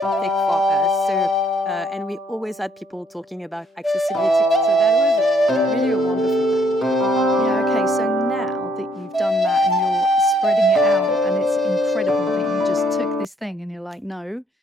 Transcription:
0.02 hammered dulcimer G3, dizi G5
0.12 dizi E5
0.18 dizi G5
3.84 dizi D5
4.09 dizi G5
4.15 hammered dulcimer E3, dizi E5
4.50 dizi E5
4.56 dizi G5
4.64 dizi E5
5.18 dizi D5
5.48 hammered dulcimer C3, dizi C5
5.56 dizi D5
5.65 dizi C5
5.77 dizi C5
5.84 dizi A4
6.16 dizi A4
6.81 hammered dulcimer C3, dizi C5
7.00 hammered dulcimer G3
7.16 hammered dulcimer C4
7.32 hammered dulcimer D4
7.49 hammered dulcimer G4
9.14 dizi E5
9.47 dizi G5
9.71 dizi A5
9.79 dizi G5
10.44 dizi E5
10.75 hammered dulcimer D3, dizi D5
11.02 dizi D5
11.09 dizi C5
11.41 dizi C5
12.07 hammered dulcimer D3, dizi D5
12.26 hammered dulcimer A3
12.44 hammered dulcimer D4
12.60 hammered dulcimer E4
12.77 hammered dulcimer A4

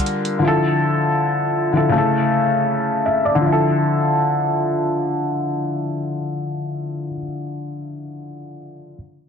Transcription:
Already playing: felt piano D3 G3 F4 A#4
0.00 closed hi-hat
0.06 closed hi-hat
0.25 closed hi-hat
0.39 felt piano D3 F3
0.45 felt piano E4 A4
1.73 felt piano D3 F3 E4
1.77 felt piano A4
1.89 felt piano C#3 A3
1.95 felt piano E4 A4
3.06 felt piano E5
3.25 felt piano D5
3.35 felt piano D3
3.41 felt piano F3
3.47 felt piano E4
3.52 felt piano A4

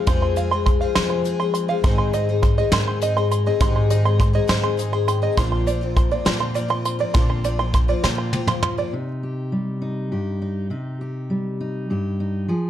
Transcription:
Already playing: felt piano F1 F2 G#3 C4 F4 C5, five-string banjo F5
0.07 felt piano F1 F2 G#3 C4 F4 C5, twelve-string acoustic guitar F2 C3 F3 G#3 C4 G#4, upright bass F2, five-string banjo C6, kick, closed hi-hat
0.22 five-string banjo C6
0.36 twelve-string acoustic guitar F3 G#3 C4 G#4, five-string banjo F5, closed hi-hat
0.51 twelve-string acoustic guitar F3 G#3 C4 G#4, five-string banjo C6
0.66 five-string banjo C6, kick, closed hi-hat
0.81 twelve-string acoustic guitar F3 G#3 C4 G#4, five-string banjo F5
0.95 twelve-string acoustic guitar F2 C3 F3 G#3 C4 G#4, upright bass F3, felt piano G#3 C4 F4 C5, five-string banjo C6, snare, closed hi-hat
1.10 five-string banjo C6
1.24 twelve-string acoustic guitar F3 G#3 C4 G#4, closed hi-hat
1.40 twelve-string acoustic guitar F3 G#3 C4 G#4, five-string banjo C6
1.54 five-string banjo C6, closed hi-hat
1.68 twelve-string acoustic guitar F3 G#3 C4 G#4, five-string banjo F5
1.84 felt piano G#1 G#2 G#3 C4 D#4 C5, twelve-string acoustic guitar G#2 D#3 G#3 C4 D#4 G#4, upright bass G#2, five-string banjo C6, kick, closed hi-hat
1.98 five-string banjo C6
2.13 twelve-string acoustic guitar G#3 C4 D#4 G#4, five-string banjo D#5, closed hi-hat
2.29 twelve-string acoustic guitar G#3 C4 D#4 G#4
2.43 five-string banjo C6, kick, closed hi-hat
2.58 twelve-string acoustic guitar G#3 C4 D#4 G#4, five-string banjo D#5
2.71 twelve-string acoustic guitar G#2 D#3 G#3 C4 D#4 G#4, upright bass G#2, felt piano G#3 C4 D#4 A#4, five-string banjo C6, snare, closed hi-hat
2.88 five-string banjo C6
3.02 twelve-string acoustic guitar G#3 C4 D#4 G#4, five-string banjo D#5, closed hi-hat
3.17 twelve-string acoustic guitar G#3 C4 D#4 G#4, five-string banjo C6
3.31 five-string banjo C6, closed hi-hat
3.46 twelve-string acoustic guitar G#3 C4 D#4 G#4, five-string banjo D#5
3.60 felt piano G#1 G#2 G#3 C4 D#4 G4, upright bass G#2, twelve-string acoustic guitar G#2 D#3 G#3 C4 D#4 G#4, five-string banjo C6, kick, closed hi-hat
3.76 five-string banjo C6
3.90 twelve-string acoustic guitar G#3 C4 D#4 G#4, five-string banjo D#5, closed hi-hat
4.05 twelve-string acoustic guitar G#3 C4 D#4 G#4, five-string banjo C6
4.20 five-string banjo C6, kick, closed hi-hat
4.33 twelve-string acoustic guitar G#3 C4 D#4 G#4, five-string banjo D#5
4.48 twelve-string acoustic guitar G#2 D#3 G#3 C4 D#4 G#4, upright bass G#2, felt piano G#3 C4 D#4 C5, five-string banjo C6, snare, closed hi-hat
4.63 five-string banjo C6
4.77 twelve-string acoustic guitar G#3 C4 D#4 G#4, felt piano D#5, closed hi-hat
4.93 twelve-string acoustic guitar G#3 C4 D#4 G#4, five-string banjo C6
5.08 felt piano G5, five-string banjo C6, closed hi-hat
5.22 twelve-string acoustic guitar G#3 C4 D#4 G#4, five-string banjo D#5
5.37 upright bass A#1, felt piano A#1 A#2 A#3 D4 F4 C5, twelve-string acoustic guitar A#2 D3 F3 A#3 C4 F4, five-string banjo C6, kick, closed hi-hat
5.52 five-string banjo C6
5.66 twelve-string acoustic guitar F3 A#3 C4 F4, five-string banjo D5, closed hi-hat
5.81 twelve-string acoustic guitar F3 A#3 C4 F4
5.96 five-string banjo C6, kick, closed hi-hat
6.11 twelve-string acoustic guitar F3 A#3 C4 F4, five-string banjo D5
6.25 twelve-string acoustic guitar A#2 D3 F3 A#3 C4 F4, upright bass A#2, felt piano A#3 D4 F4 C5, five-string banjo C6, snare, closed hi-hat
6.40 five-string banjo C6
6.54 twelve-string acoustic guitar F3 A#3 C4 F4, five-string banjo D5, closed hi-hat
6.68 twelve-string acoustic guitar F3 A#3 C4 F4, five-string banjo C6
6.85 five-string banjo C6, closed hi-hat
6.99 twelve-string acoustic guitar F3 A#3 C4 F4, five-string banjo D5
7.14 upright bass A#1, felt piano A#1 A#2 A#3 D4 F4 C5, twelve-string acoustic guitar A#2 D3 F3 A#3 C4 F4, five-string banjo C6, kick, closed hi-hat
7.30 five-string banjo C6
7.44 twelve-string acoustic guitar F3 A#3 C4 F4, five-string banjo D5, closed hi-hat
7.59 twelve-string acoustic guitar F3 A#3 C4 F4, five-string banjo C6
7.74 five-string banjo C6, kick, closed hi-hat
7.88 twelve-string acoustic guitar F3 A#3 C4 F4, five-string banjo D5
8.02 upright bass A#2, twelve-string acoustic guitar A#2 D3 F3 A#3 C4 F4, felt piano A#3 D4 F4 C5, five-string banjo C6, snare
8.18 five-string banjo C6
8.32 twelve-string acoustic guitar F3 A#3 C4 F4, felt piano G5, high tom
8.47 twelve-string acoustic guitar F3 A#3 C4 F4, felt piano F5, five-string banjo C6, mid tom
8.63 felt piano F5, five-string banjo C6, mid tom
8.78 twelve-string acoustic guitar F3 A#3 C4 F4, five-string banjo D5
8.93 steel-string acoustic guitar C3 D#4
9.23 steel-string acoustic guitar G4
9.52 steel-string acoustic guitar G3
9.82 steel-string acoustic guitar D#4
10.12 steel-string acoustic guitar G2 G4
10.42 steel-string acoustic guitar D#4
10.70 steel-string acoustic guitar C3 D#4
11.01 steel-string acoustic guitar G4
11.30 steel-string acoustic guitar G3
11.61 steel-string acoustic guitar D#4
11.90 steel-string acoustic guitar G2 G4
12.20 steel-string acoustic guitar D#4
12.48 steel-string acoustic guitar F3 G#4

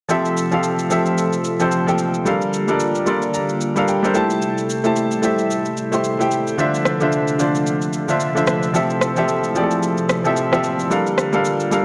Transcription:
0.09 analog synth pad C3 F3 A3 F4 A4, grand piano F3 C4 G4 A4 E5, shaker
0.25 shaker
0.37 shaker
0.51 grand piano F3 C4 G4 A4 F5, shaker
0.63 shaker
0.79 shaker
0.90 grand piano F3 C4 G4 A4 E5, shaker
1.06 shaker
1.18 shaker
1.33 shaker
1.44 shaker
1.60 grand piano F3 C4 G4 A4 C5, shaker
1.72 shaker
1.87 grand piano F3 C4 G4 A4 G5, shaker
1.98 shaker
2.14 shaker
2.25 analog synth pad D3 G3 A#3 F4 G4, grand piano G3 D4 A4 A#4 F5, shaker
2.41 shaker
2.53 shaker
2.68 grand piano G3 D4 A4 A#4 D5, shaker
2.80 shaker
2.95 shaker
3.06 grand piano G3 D4 A4 A#4 D5 C6, shaker
3.22 shaker
3.34 grand piano A#5, shaker
3.49 shaker
3.61 shaker
3.76 grand piano G3 D4 A4 A#4 F5, shaker
3.88 grand piano G5, shaker
4.03 grand piano G3 D4 A4 A#4 C5, shaker
4.14 analog synth pad C3 G3 A3 E4 A4, grand piano A3 E4 G4 C5 A5, shaker
4.30 shaker
4.42 shaker
4.58 shaker
4.69 shaker
4.84 grand piano A3 E4 G4 C5 A5, shaker
4.96 shaker
5.11 shaker
5.22 grand piano A3 E4 G4 C5 E5, shaker
5.38 shaker
5.50 shaker
5.65 shaker
5.77 shaker
5.92 grand piano A3 E4 G4 C5 C6, shaker
6.04 shaker
6.19 grand piano A3 E4 G4 C5 G5, shaker
6.31 shaker
6.47 shaker
6.57 analog synth pad C3 F3 A3 D4, grand piano D3 D4 F4 C5 E5, shaker
6.74 shaker
6.85 cross-stick, shaker
7.00 grand piano D3 D4 F4 C5 E5, shaker
7.12 shaker
7.28 shaker
7.39 grand piano D3 D4 F4 C5 D5, shaker
7.55 shaker
7.67 shaker
7.82 shaker
7.93 shaker
8.08 grand piano D3 D4 F4 C5 E5, shaker
8.20 shaker
8.35 grand piano D3 D4 F4 C5 E5, shaker
8.47 cross-stick, shaker
8.63 shaker
8.74 grand piano F3 C4 G4 A4 E5, analog synth pad E4, shaker
8.90 shaker
9.01 cross-stick, shaker
9.16 grand piano F3 C4 G4 A4 E5, shaker
9.28 shaker
9.44 shaker
9.55 grand piano F3 C4 G4 G#4 D5, shaker
9.63 grand piano A4
9.71 shaker
9.83 shaker
9.98 shaker
10.09 cross-stick, shaker
10.24 grand piano F3 C4 G4 A4 E5, shaker
10.37 shaker
10.51 grand piano F3 C4 G4 A4 E5, cross-stick, shaker
10.63 shaker
10.79 shaker
10.90 analog synth pad D3 G3 A#3 F4 G4, grand piano G3 D4 A4 A#4 F5, shaker
11.07 shaker
11.18 cross-stick, shaker
11.33 grand piano G3 D4 A4 A#4 F5, shaker
11.45 shaker
11.60 shaker
11.71 grand piano G3 D4 A4 A#4 F5, shaker

